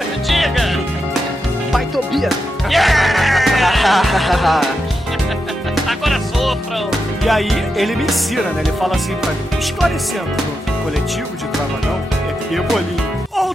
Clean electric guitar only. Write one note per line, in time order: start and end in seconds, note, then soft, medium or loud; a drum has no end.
0.00 0.16 G#3 medium
0.00 0.16 D#4 medium
0.00 0.15 G4 medium
0.00 0.16 C5 medium
0.16 muted clean electric guitar stroke soft
0.29 muted clean electric guitar stroke soft
0.45 0.56 F#3 medium
0.45 0.55 C#4 medium
0.45 0.55 F4 medium
0.45 0.55 A#4 medium
0.74 0.85 F#3 medium
0.74 0.86 C#4 medium
0.74 0.86 F4 medium
0.74 0.86 G#4 medium
0.86 0.99 F#3 medium
0.86 1.00 C#4 medium
0.86 1.00 F4 medium
0.86 1.00 G#4 medium
1.03 muted clean electric guitar stroke soft
1.15 1.31 F#3 medium
1.15 1.31 C#4 medium
1.15 1.31 F4 medium
1.15 1.31 A#4 medium
1.31 muted clean electric guitar stroke soft
1.44 muted clean electric guitar stroke soft
1.60 1.71 F#3 medium
1.60 1.71 C#4 medium
1.60 1.71 F4 medium
1.60 1.70 G#4 medium
1.73 muted clean electric guitar stroke medium
1.89 muted clean electric guitar stroke soft
2.18 muted clean electric guitar stroke soft
2.31 muted clean electric guitar stroke soft
2.47 muted clean electric guitar stroke soft
2.76 muted clean electric guitar stroke soft
2.88 muted clean electric guitar stroke soft
3.04 3.16 A3 medium
3.04 3.16 E4 medium
3.04 3.16 G#4 medium
3.04 3.17 B4 medium
3.17 3.30 A3 medium
3.17 3.30 E4 medium
3.17 3.30 G#4 medium
3.17 3.31 B4 medium
3.46 3.62 A3 medium
3.46 3.62 E4 medium
3.46 3.61 G#4 loud
3.46 3.62 C#5 medium
3.62 muted clean electric guitar stroke soft
3.75 muted clean electric guitar stroke soft
3.91 4.02 A3 medium
3.91 4.02 E4 medium
3.91 4.01 G#4 medium
3.91 4.01 B4 medium
4.04 4.20 A#3 medium
4.04 4.20 E4 medium
4.04 4.19 G#4 loud
4.04 4.19 C5 loud
4.20 muted clean electric guitar stroke soft
4.33 muted clean electric guitar stroke soft
4.49 4.60 A#3 medium
4.49 4.59 E4 medium
4.49 4.59 G#4 medium
4.49 4.59 C5 medium
4.61 4.78 A#3 medium
4.61 4.77 E4 medium
4.61 4.77 G#4 medium
4.61 4.76 C5 medium
4.78 muted clean electric guitar stroke medium
4.91 muted clean electric guitar stroke soft
5.06 5.17 A#3 medium
5.06 5.17 E4 medium
5.06 5.17 G#4 medium
5.06 5.17 C5 medium
5.19 5.36 G#3 medium
5.19 5.36 D#4 medium
5.19 5.36 G4 medium
5.19 5.36 C5 loud
5.48 5.61 G#3 medium
5.48 5.61 D#4 medium
5.48 5.61 G4 medium
5.48 5.62 C5 medium
5.64 5.75 G#3 medium
5.64 5.75 D#4 medium
5.64 5.75 G4 medium
5.64 5.74 C5 medium
5.93 muted clean electric guitar stroke soft
6.06 6.22 G#3 medium
6.06 6.22 D#4 medium
6.06 6.22 G4 medium
6.06 6.21 C5 medium
6.22 muted clean electric guitar stroke soft
6.35 muted clean electric guitar stroke soft
6.51 muted clean electric guitar stroke soft
6.80 muted clean electric guitar stroke soft
6.92 muted clean electric guitar stroke soft
7.08 7.19 G#3 medium
7.08 7.19 D#4 medium
7.08 7.19 G4 medium
7.08 7.19 C5 medium
7.21 7.38 G#3 loud
7.21 7.37 D#4 loud
7.21 7.37 G4 loud
7.21 7.37 D#5 medium
7.37 muted clean electric guitar stroke medium
7.50 7.66 G#3 medium
7.50 7.67 D#4 medium
7.50 7.67 G4 medium
7.50 7.67 C5 medium
7.79 7.92 G#3 medium
7.79 7.92 D#4 medium
7.79 7.92 G4 medium
7.79 7.92 C5 medium
7.95 8.06 G#3 medium
7.95 8.06 D#4 medium
7.95 8.05 G4 medium
7.95 8.05 D#5 medium
8.08 muted clean electric guitar stroke soft
8.24 muted clean electric guitar stroke soft
8.36 8.53 G#3 medium
8.36 8.52 D#4 medium
8.36 8.52 G4 loud
8.36 8.51 C5 loud
8.53 muted clean electric guitar stroke medium
8.65 muted clean electric guitar stroke soft
8.81 muted clean electric guitar stroke soft
8.94 9.10 G#3 medium
8.94 9.10 D#4 medium
8.94 9.09 G4 medium
8.94 9.09 C5 loud
9.10 9.21 G#3 soft
9.10 9.21 D#4 medium
9.10 9.21 G4 medium
9.10 9.20 C5 medium
9.39 muted clean electric guitar stroke soft
9.52 9.68 G#3 medium
9.52 9.68 D#4 loud
9.52 9.68 G4 medium
9.52 9.68 D#5 loud
9.68 muted clean electric guitar stroke medium
9.81 9.97 A3 medium
9.81 9.97 E4 medium
9.81 9.98 G#4 medium
9.81 9.98 C#5 loud
10.10 10.23 A3 medium
10.10 10.23 E4 medium
10.10 10.23 G#4 medium
10.10 10.23 C#5 medium
10.26 10.36 A3 medium
10.26 10.36 E4 medium
10.26 10.36 G#4 medium
10.26 10.36 C#5 medium
10.39 muted clean electric guitar stroke soft
10.54 muted clean electric guitar stroke soft
10.67 10.84 A3 medium
10.67 10.83 E4 medium
10.67 10.83 G#4 loud
10.67 10.82 C#5 loud
10.83 muted clean electric guitar stroke soft
10.96 muted clean electric guitar stroke soft
11.12 muted clean electric guitar stroke soft
11.41 muted clean electric guitar stroke medium
11.54 muted clean electric guitar stroke soft
11.69 11.81 A3 medium
11.69 11.80 E4 medium
11.69 11.80 G#4 medium
11.69 11.80 C#5 medium
11.82 11.99 A3 medium
11.82 11.98 E4 loud
11.82 11.98 G#4 loud
11.82 11.98 D#5 loud
11.99 muted clean electric guitar stroke soft
12.11 12.28 A3 medium
12.11 12.28 E4 medium
12.11 12.28 G#4 medium
12.11 12.28 C#5 medium
12.40 12.53 A3 medium
12.40 12.53 E4 medium
12.40 12.53 G#4 medium
12.40 12.54 C#5 medium
12.56 12.67 A3 medium
12.56 12.67 E4 medium
12.56 12.67 G#4 medium
12.56 12.67 D#5 medium
12.85 muted clean electric guitar stroke medium
12.98 13.14 A3 medium
12.98 13.14 E4 loud
12.98 13.13 G#4 loud
12.98 13.13 C#5 medium
13.14 muted clean electric guitar stroke soft